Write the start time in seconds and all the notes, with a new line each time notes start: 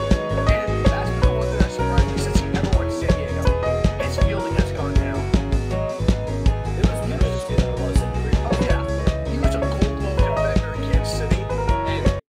Already playing: F#3 G#3 B3 D#4 F#4 G#4 B4 C#5
0.02 D#4 B4
0.11 G#2 D#3 F#3 B3 D#4 G#4, kick, snare, closed hi-hat
0.29 G#1 F#3 B3 C#4 D#4 G#4 A#4, open hi-hat
0.37 C#5
0.47 F#3 B3 G#4 D#5, kick, closed hi-hat
0.51 D#4 G#4
0.67 G#1 F#3 A#3 B3 D#4 F#4 G#4, open hi-hat
0.85 G#1 G#2 D#3 F#3 B3 D#4 G#4 C#5, kick, snare, closed hi-hat
1.03 A#1 F#3 A#3 B3 D#4 F#4 G#4, open hi-hat
1.22 B1 B2 F#3 A#3 B3 D#4 F#4 B4 C#5, kick, closed hi-hat
1.40 A#3 D#4 F#4, open hi-hat
1.52 D#4 B4
1.59 B2 F#3 A#3 D#4 F#4, kick, snare, closed hi-hat
1.78 B1 A#3 C#4 D#4 F#4 A#4, open hi-hat
1.97 F#1 E3 F#3 A#3 C#4 E4 G#4 A#4, kick, snare
2.07 snare
2.15 F#1 E3 A#3 C#4 F#4 G#4, snare
2.34 F#1 F#2 C#3 E3 A#3 C#4 G#4 A#4, kick, snare
2.52 F#1 E3 A#3 B3 C#4 G#4, snare
2.63 snare
2.72 E1 E3 B3 D#4 E4 G#4 C#5, kick, closed hi-hat
2.91 B3 D#4 G#4, open hi-hat
3.01 E1 D#4 B4
3.08 E1 E3 B3 D#4 G#4 C#5, kick, snare, closed hi-hat
3.27 E1 B3 C#4 D#4 G#4 A#4, open hi-hat
3.45 E1 E3 B3 D#4 G#4 B4, kick, closed hi-hat
3.63 E1 D#4 F#4 G#4 D#5, open hi-hat
3.67 A#3 B3
3.84 F#1 E3 B3 D#4 G#4, kick, snare, closed hi-hat
4.00 E1 F#4 G#4 C#5, open hi-hat
4.05 A#3 B3 D#4
4.18 F#1 C#5, kick, closed hi-hat
4.22 F#2 C#3 E3 A#3 E4 F#4 C#5
4.37 F#4 A#4, open hi-hat
4.42 E3 A#3 E4
4.50 F#1 D#4 B4
4.58 F#1 F#2 C#3 E3 A#3 E4 F#4, kick, snare, closed hi-hat
4.77 F#1 E3 A#3 C#4 E4 F#4 A#4, open hi-hat
4.95 F#1 E3 A#3 C#4 E4 F#4 G#4, kick, closed hi-hat
5.14 F#1 E3 A#3 E4 F#4, open hi-hat
5.33 G#1 F#2 C#3 E3 A#3 C#4 E4 F#4 G#4, kick, snare, closed hi-hat
5.51 G#1 F#3 B3 D#4 F#4 G#4, kick, open hi-hat
5.69 G#2 D#3 F#3 B3 D#4 F#4 G#4 C#5, closed hi-hat
5.89 F#3 B3 D#4 G#4, open hi-hat
5.99 G#1 D#4 B4
6.08 G#2 D#3 F#3 B3 D#4 G#4, kick, snare, closed hi-hat
6.27 G#1 F#3 B3 C#4 D#4 G#4 A#4, open hi-hat
6.45 G#1 F#3 B3 D#4 G#4, kick, closed hi-hat
6.64 G#1 F#3 A#3 B3 D#4 F#4 G#4, open hi-hat
6.83 G#1 G#2 D#3 F#3 B3 D#4 G#4, kick, snare, closed hi-hat
7.01 A#1 F#3 A#3 B3 D#4 F#4 G#4, open hi-hat
7.21 B1 B2 F#3 A#3 D#4 F#4 C#5, kick, closed hi-hat
7.39 A#3 D#4 F#4, open hi-hat
7.49 B1 D#4 B4
7.58 B1 B2 F#3 A#3 D#4 F#4, kick, snare, closed hi-hat
7.77 B1 A#3 C#4 D#4 F#4 A#4, open hi-hat
7.94 B1 F#3 A#3 B3 D#4 F#4 G#4, kick, closed hi-hat
8.13 B1 A#3 D#4 F#4, open hi-hat
8.32 C#2 B2 F#3 A#3 B3 D#4 F#4 G#4, kick, snare
8.50 B1 A#3 D#4 F#4 C#5, snare
8.59 B4, snare
8.68 C#2 C#3 E3 C#4 E4 G#4 C#5, kick, closed hi-hat
8.88 C#2 C#4 E4 G#4, open hi-hat
8.99 D#4 B4
9.06 C#2 E3 C#4 E4 G#4 D#5, kick, snare, closed hi-hat
9.25 C#2 C#4 E4 G#4 A#4, open hi-hat
9.43 C#2 C#3 E3 C#4 E4 G#4 E5, kick, closed hi-hat
9.62 C#2 A#3 C#4 E4 F#4 G#4 C#5, open hi-hat
9.81 C#2 E3 C#4 E4 G#4, kick, snare, closed hi-hat
9.99 C#2 A#3 C#4 E4 F#4 G#4, open hi-hat
10.17 G#1 G#2 D#3 G#3 B3 D#4 G#4 A#4 B4 C#5, kick, closed hi-hat
10.30 E5
10.37 G#1 G#3 B3 D#4 A#4 D#5, open hi-hat
10.47 D#4 B4
10.55 G#1 G#3 B3 D#4 A#4, kick, snare, closed hi-hat
10.74 G#1 G#3 B3 C#4 D#4 A#4, open hi-hat
10.92 G#1 G#2 D#3 G#3 B3 D#4 G#4 A#4, kick, closed hi-hat
11.12 G#1 G#3 A#3 B3 D#4 F#4 A#4, open hi-hat
11.31 G#1 G#3 B3 D#4 G#4 A#4, kick, snare, closed hi-hat
11.49 G#1 G#3 A#3 B3 D#4 F#4 A#4 B4, open hi-hat
11.58 A#4
11.67 F#1 F#2 C#3 E3 A#3 E4 F#4 A#4 C#5, kick, closed hi-hat
11.86 F#1 E3 A#3 E4 F#4, open hi-hat
11.97 D#4 B4
12.04 F#1 E3 A#3 F#4 C#5, kick, snare, closed hi-hat